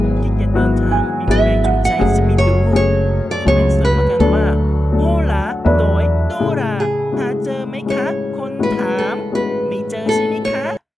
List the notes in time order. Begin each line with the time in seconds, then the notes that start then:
Already playing: G#1 G#2 F#3 B3 E4 G#4 A4 C#5 G#5
0.54 F#3 B3 E4 F#4
0.91 G#5
1.27 G#1 F#3 B3 E4 G#4 E5
1.64 F#5
1.85 F#5
1.99 F#1 F#2 F#3 A3 C#4 G#4
2.38 C#5
2.72 F#3 A3 C#4 G#4
2.76 C#5
3.31 D5
3.45 C#2 F#3 A3 C#4 G#4 C#5
3.85 B4
4.19 D2 D3 F#3 A3 D4 A4
4.92 F#3 A3 D4 A4
5.29 A5
5.47 F#5
5.65 E2 F#3 A3 D4 B4 D5 E5
6.02 D5
6.39 A1 A2 C#3 E4 G#4 A4
6.80 G#4
7.12 G#3 C#4 E4 F#4
7.86 G#3 C#4 E4 G#4
7.90 C#5
8.59 A1 A2 G#3 C#4 E4 F#4
8.63 B4
8.99 A4
9.32 G#3 C#4 E4 F#4 B4
10.05 A3 C#4 E4 A4
10.45 C#5